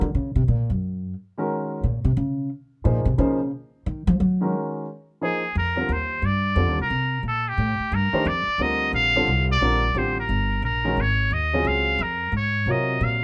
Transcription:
0.01 0.13 D3 medium
0.15 0.35 C#3 medium
0.36 0.47 C3 medium
0.48 0.69 A#2 medium
0.70 1.12 F#2 medium
1.38 1.81 D#3 medium
1.38 1.81 G#3 medium
1.38 1.81 C#4 medium
1.38 1.82 F#4 medium
1.38 1.82 A#4 medium
1.83 2.04 A#2 medium
2.05 2.16 C3 medium
2.17 2.48 C#3 medium
2.84 3.05 A#2 medium
2.84 3.04 F3 medium
2.84 3.04 A#3 medium
2.84 3.04 D#4 medium
2.84 3.05 G#4 medium
2.84 3.05 C5 medium
3.05 3.18 C3 medium
3.18 3.50 C#3 medium
3.18 3.38 F3 medium
3.18 3.38 A#3 medium
3.18 3.38 D#4 medium
3.18 3.38 G#4 medium
3.18 3.39 C5 medium
3.86 4.07 D#3 medium
4.07 4.19 F3 loud
4.20 4.51 F#3 medium
4.41 4.85 D#3 medium
4.41 4.85 G#3 medium
4.41 4.85 C#4 medium
4.41 4.85 F#4 medium
4.41 4.85 A#4 medium
5.21 5.41 F3 medium
5.21 5.41 A#3 medium
5.21 5.41 D#4 medium
5.21 5.42 G#4 medium
5.21 5.54 G#4 medium
5.21 5.42 C5 medium
5.55 5.88 F2 medium
5.55 5.94 A#4 medium
5.76 5.87 D3 medium
5.76 5.88 G3 medium
5.76 5.88 C4 medium
5.76 5.88 F4 medium
5.76 5.88 A#4 medium
5.89 6.22 D#2 medium
5.89 6.27 C5 medium
6.22 6.55 G2 medium
6.22 6.80 D5 medium
6.56 6.68 F2 medium
6.56 6.76 D3 medium
6.56 6.76 G3 medium
6.56 6.76 C4 medium
6.56 6.76 F4 medium
6.56 6.77 A4 medium
6.68 6.78 D#2 medium
6.79 6.90 C2 medium
6.79 7.23 A#4 medium
6.90 7.22 C3 medium
7.23 7.56 A#2 medium
7.28 7.50 A4 medium
7.49 7.96 G4 loud
7.58 7.78 A2 medium
7.80 muted upright bass stroke soft
7.92 8.12 G2 medium
7.92 8.29 A#4 medium
8.13 8.24 D#3 medium
8.13 8.24 A3 medium
8.13 8.25 D4 medium
8.13 8.25 G4 medium
8.13 8.25 C5 medium
8.13 muted upright bass stroke soft
8.25 8.46 F2 medium
8.25 8.64 D5 loud
8.47 muted upright bass stroke soft
8.58 8.92 D2 medium
8.58 9.11 D3 medium
8.58 9.11 G3 medium
8.58 9.12 C4 medium
8.58 9.12 F4 medium
8.58 9.12 A#4 medium
8.58 8.94 D#5 loud
8.93 9.26 A#1 medium
8.93 9.46 F5 loud
9.16 9.26 D3 medium
9.16 9.27 G3 medium
9.16 9.27 C4 medium
9.16 9.27 F4 medium
9.16 9.27 A4 medium
9.27 9.60 C2 medium
9.52 10.00 D5 loud
9.61 9.94 A#1 medium
9.61 9.81 D3 medium
9.61 9.81 G3 medium
9.61 9.81 C4 medium
9.61 9.82 F4 medium
9.61 9.82 A#4 medium
9.95 10.28 A1 medium
9.95 10.15 D3 medium
9.95 10.15 G3 soft
9.95 10.15 C4 soft
9.95 10.16 F4 soft
9.95 10.16 G4 medium
9.95 10.19 C5 medium
10.20 10.61 A#4 medium
10.29 10.62 G1 medium
10.62 10.96 A#1 medium
10.62 11.03 A#4 medium
10.84 10.96 D#3 medium
10.84 10.96 G#3 medium
10.84 10.96 C#4 medium
10.84 10.96 F#4 medium
10.84 10.96 A#4 medium
10.97 11.30 G#1 medium
11.01 11.35 C#5 loud
11.31 11.64 D#2 medium
11.31 11.69 D#5 medium
11.53 11.97 C#3 medium
11.53 11.97 F#3 medium
11.53 11.97 C4 medium
11.53 11.97 F4 medium
11.53 11.98 G#4 medium
11.65 11.98 C#2 medium
11.65 12.04 F5 loud
11.99 12.31 F2 medium
11.99 12.35 A#4 medium
12.32 12.65 G#2 medium
12.37 12.73 C#5 loud
12.66 12.99 C3 medium
12.66 13.19 C3 medium
12.66 13.19 F#3 medium
12.66 13.19 F4 medium
12.66 13.19 A#4 medium
12.66 13.19 C#5 medium
12.71 13.05 D#5 medium
13.01 13.23 A#2 medium
13.01 13.23 F5 loud

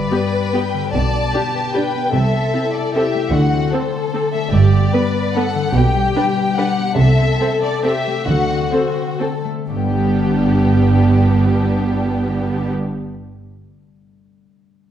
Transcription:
0.00 0.94 G2 soft
0.00 1.12 D4 soft
0.00 0.31 B4 soft
0.00 0.88 B4 medium
0.00 0.53 D5 medium
0.10 0.19 B3 soft
0.10 0.53 G4 soft
0.10 0.19 G4 soft
0.32 1.54 B4 soft
0.53 0.61 B3 soft
0.53 1.32 G4 soft
0.53 0.62 G4 soft
0.53 0.93 G5 medium
0.74 0.95 D3 soft
0.93 1.25 B1 medium
0.93 2.15 B2 soft
0.93 1.25 B2 soft
0.93 1.33 D5 soft
0.93 1.72 A5 medium
1.13 2.15 D4 soft
1.33 1.42 D4 soft
1.33 1.73 G4 soft
1.33 1.74 G4 soft
1.33 1.42 G4 soft
1.55 2.15 B4 soft
1.74 1.84 D4 soft
1.74 2.14 G4 soft
1.74 1.83 G4 soft
1.74 2.13 B4 soft
1.74 2.14 G5 medium
1.95 2.15 B3 soft
2.13 2.45 C2 soft
2.13 2.44 C3 soft
2.13 3.34 C3 soft
2.13 2.93 A4 soft
2.13 2.74 E5 medium
2.33 3.51 C4 soft
2.53 2.61 C4 soft
2.53 2.93 E4 soft
2.53 2.62 A4 soft
2.74 3.92 A4 soft
2.74 2.94 D5 medium
2.94 3.04 C4 soft
2.94 3.34 E4 soft
2.94 3.33 G4 soft
2.94 3.03 A4 soft
2.94 3.33 E5 medium
3.15 4.33 A3 soft
3.32 3.64 D2 medium
3.32 3.64 D3 soft
3.32 4.54 D3 soft
3.32 3.72 F#4 soft
3.32 3.73 F#5 medium
3.53 4.54 C4 soft
3.72 3.80 C4 soft
3.72 4.13 D4 soft
3.72 3.81 A4 soft
3.72 4.53 A4 soft
3.72 4.14 C5 soft
3.94 4.54 A4 soft
4.14 4.22 C4 soft
4.14 4.91 D4 soft
4.14 4.22 A4 soft
4.33 4.54 A3 soft
4.33 4.51 E5 medium
4.52 4.84 G1 medium
4.52 5.76 G2 soft
4.52 4.84 G2 medium
4.52 4.92 G4 soft
4.52 5.35 D5 medium
4.72 6.77 B3 soft
4.92 5.01 B3 soft
4.92 5.33 D4 soft
4.92 5.01 B4 soft
4.92 5.35 B4 medium
5.14 6.35 B4 soft
5.34 5.44 B3 soft
5.34 6.13 D4 soft
5.34 5.75 A4 soft
5.34 5.44 B4 soft
5.34 5.74 F#5 medium
5.55 5.76 D3 soft
5.74 6.06 B1 medium
5.74 6.99 B2 soft
5.74 6.07 B2 medium
5.74 6.94 G4 soft
5.74 6.58 G5 medium
5.94 6.99 G3 soft
6.15 6.57 D4 soft
6.15 6.24 D4 soft
6.15 6.24 B4 soft
6.36 6.99 B4 soft
6.57 6.66 D4 soft
6.57 6.99 D4 soft
6.57 6.66 B4 soft
6.57 6.98 F#5 medium
6.78 6.99 B3 soft
6.97 7.30 C2 medium
6.97 7.30 C3 medium
6.97 8.28 C3 medium
6.97 7.81 A4 soft
6.97 7.60 E5 medium
7.18 7.61 C4 soft
7.39 7.48 C4 soft
7.39 7.83 A4 soft
7.39 7.48 A4 soft
7.62 8.47 C4 soft
7.62 7.84 D5 medium
7.83 7.91 C4 soft
7.83 8.26 G4 soft
7.83 8.70 A4 soft
7.83 7.92 A4 soft
7.83 8.26 E5 medium
8.07 9.43 A3 soft
8.26 8.61 D2 medium
8.26 9.71 D3 soft
8.26 8.61 D3 soft
8.26 9.19 F#4 soft
8.26 8.71 F#5 medium
8.48 8.94 C4 soft
8.71 8.80 C4 soft
8.71 9.18 A4 soft
8.71 8.80 A4 soft
8.71 9.21 C5 soft
8.95 9.71 C4 soft
9.19 9.28 C4 soft
9.19 9.71 A4 soft
9.19 9.29 A4 soft
9.19 9.46 A4 soft
9.45 9.71 A3 soft
9.69 12.69 G1 soft
9.69 13.59 G2 soft
9.69 12.70 G2 soft
9.69 12.70 G3 soft
9.69 12.70 B3 soft
9.69 12.70 D4 soft
9.69 12.69 G4 soft
9.76 13.33 G3 soft
9.84 12.94 B3 soft
9.90 12.90 D4 soft
9.98 12.97 G4 soft
10.04 13.04 D5 soft

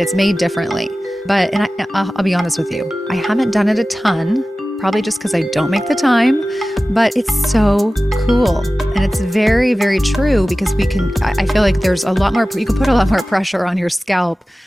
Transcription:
0.04 0.20 B4 medium
0.21 0.36 F4 medium
0.37 0.47 G4 medium
0.55 0.70 G4 medium
0.71 0.88 G4 medium
0.71 low woodblock medium
1.05 1.21 B4 medium
1.38 1.55 G4 medium
1.56 low woodblock medium
1.90 2.05 D4 medium
2.39 low woodblock medium
2.56 2.72 G4 medium
2.73 2.90 C5 medium
2.91 3.06 F4 loud
3.07 3.17 G4 medium
3.24 3.38 G4 medium
3.24 low woodblock medium
3.40 3.57 G4 medium
3.73 3.90 C5 medium
4.07 4.24 G4 medium
4.07 low woodblock medium
4.59 4.74 D4 medium
4.93 low woodblock medium
5.26 5.42 G4 medium
5.42 5.59 C5 medium
5.59 5.75 F4 loud
5.75 5.92 F5 medium
5.75 low woodblock medium
5.93 6.03 F4 medium
6.08 6.25 G4 medium
6.26 6.41 G4 loud
6.42 6.59 G4 medium
6.61 low woodblock medium
6.76 6.90 G1 loud
6.76 6.94 G4 medium
6.76 kick loud
6.76 shaker soft
7.12 shaker medium
7.27 7.71 G1 medium
7.27 7.43 D4 medium
7.27 low woodblock medium
7.27 shaker soft
7.44 snare loud
7.44 shaker soft
7.79 shaker medium
7.95 8.39 G1 medium
7.95 8.11 G4 medium
7.95 shaker soft
8.11 8.29 B4 medium
8.11 low woodblock medium
8.11 shaker soft
8.29 8.45 F4 loud
8.45 8.90 G1 medium
8.45 8.56 G4 medium
8.45 kick loud
8.45 shaker medium
8.64 8.78 G4 medium
8.64 shaker soft
8.79 8.96 G4 medium
8.79 snare loud
8.79 shaker soft
8.97 9.09 G1 medium
8.97 low woodblock medium
9.12 9.30 B4 medium
9.12 kick loud
9.12 shaker medium
9.32 shaker soft
9.46 9.60 G1 loud
9.46 9.64 G4 medium
9.46 kick loud
9.46 shaker soft
9.81 low woodblock medium
9.81 shaker medium
9.98 10.41 G1 medium
9.98 10.13 D4 medium
9.98 shaker soft
10.15 snare loud
10.15 shaker soft
10.48 kick medium
10.48 shaker medium
10.65 11.09 G1 medium
10.65 10.81 G4 medium
10.65 low woodblock medium
10.65 shaker soft
10.81 10.98 B4 medium
10.81 kick loud
10.81 shaker soft
10.99 11.14 F4 loud
11.15 11.60 G1 loud
11.15 11.26 G4 medium
11.15 kick loud
11.15 shaker medium
11.33 11.47 G4 medium
11.33 shaker soft
11.49 11.66 G4 medium
11.49 snare loud
11.49 low woodblock medium
11.49 shaker soft
11.66 11.78 G1 medium
11.83 12.00 B4 medium
11.83 kick medium
11.83 shaker medium
12.02 shaker soft
12.16 12.30 G1 loud
12.16 12.33 G4 medium
12.16 kick loud
12.16 shaker soft
12.35 low woodblock medium
12.52 shaker medium
12.68 13.11 G1 loud
12.68 12.83 D4 medium
12.68 shaker soft
12.84 snare loud
12.84 shaker soft
13.18 low woodblock medium
13.18 shaker medium

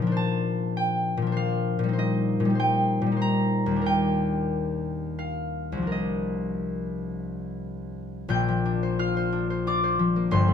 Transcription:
0.00 1.16 A#2 medium
0.00 1.21 F3 medium
0.00 0.14 D#4 medium
0.00 0.16 G#4 medium
0.00 0.19 D#5 medium
0.00 0.19 G#5 medium
0.07 1.25 D4 medium
0.12 1.31 C5 medium
0.17 2.01 A5 loud
0.77 1.80 G5 medium
1.17 1.78 A#2 medium
1.22 1.94 F3 medium
1.27 1.96 D4 medium
1.32 1.92 C5 medium
1.37 2.01 F5 medium
1.79 2.39 A#2 medium
1.84 2.44 G3 medium
1.89 2.49 D#4 medium
1.93 2.54 C5 medium
1.99 5.89 D#5 medium
2.40 3.00 A#2 medium
2.45 3.05 G3 medium
2.50 3.11 D#4 medium
2.55 3.15 C5 medium
2.60 3.85 G5 medium
3.02 3.78 A#2 medium
3.06 3.70 G3 soft
3.12 7.02 D#4 medium
3.17 3.86 C5 medium
3.22 7.12 A#5 loud
3.66 5.85 D#2 medium
3.71 7.61 G3 soft
3.76 5.81 D4 soft
3.81 5.86 A#4 soft
3.86 7.76 G5 medium
5.19 6.46 F5 medium
5.72 8.23 C2 medium
5.77 8.47 F3 soft
5.82 8.64 D4 soft
5.87 9.77 A#4 soft
5.92 8.33 D#5 medium
8.29 10.35 A#1 medium
8.29 10.36 A#2 medium
8.29 10.53 G5 medium
8.29 10.53 G6 loud
8.48 9.98 F3 medium
8.66 9.31 D4 medium
8.83 9.15 C5 medium
8.99 9.66 F4 medium
8.99 10.53 F5 medium
8.99 10.53 F6 loud
9.17 9.49 C5 medium
9.32 10.53 D4 medium
9.50 9.82 C5 medium
9.67 10.53 F4 medium
9.67 10.53 D5 medium
9.67 10.53 D6 medium
9.84 10.32 C5 medium
9.99 10.53 F3 medium
10.16 10.53 A#3 medium
10.31 10.53 G1 medium
10.31 10.53 G2 medium
10.31 10.53 C5 medium
10.31 10.53 C6 medium
10.48 10.53 A3 medium

